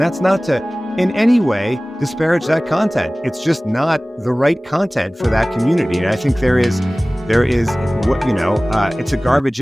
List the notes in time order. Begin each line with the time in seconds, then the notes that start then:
Already playing: A3 B3 C#4 E4 G#4 B4 C#5 D#5 G#5
0.01 cabasa
0.19 cabasa
0.36 cabasa
0.54 cabasa
0.71 cabasa
0.89 cabasa
1.05 cabasa
1.24 cabasa
1.40 cabasa
1.59 cabasa
1.75 cabasa
1.94 cabasa
2.10 cabasa
2.29 cabasa
2.41 B3 F#4 G#4
2.45 A4 C#5 D#5, cabasa
2.64 cabasa
2.80 cabasa
2.99 cabasa
3.15 cabasa
3.34 cabasa
3.50 cabasa
3.69 cabasa
5.20 F#3 F#4 G#4
5.24 F#1 E3 A3 F#4 A4 E5, kick, closed hi-hat, cabasa
5.43 closed hi-hat, cabasa, low woodblock
5.59 cabasa
5.78 closed hi-hat, cabasa
5.94 closed hi-hat, cabasa
6.12 closed hi-hat, cabasa
6.29 kick, cabasa
6.47 F#2, cabasa
6.63 finger snap, closed hi-hat, cabasa
6.82 closed hi-hat
6.98 F#1, kick, cabasa
7.17 cabasa
7.33 F#1, closed hi-hat, cabasa
7.52 kick, closed hi-hat
7.66 F#3 F#4 G#4 A4 E5, cabasa, low woodblock
7.87 cabasa
8.00 E1 E3 E4 F#4 D#5, kick, closed hi-hat, cabasa
8.05 G#4 D#5
8.21 closed hi-hat, cabasa, low woodblock
8.38 cabasa
8.56 kick, closed hi-hat, cabasa
8.73 closed hi-hat, cabasa
8.91 closed hi-hat, cabasa
9.08 kick, cabasa
9.26 E2, cabasa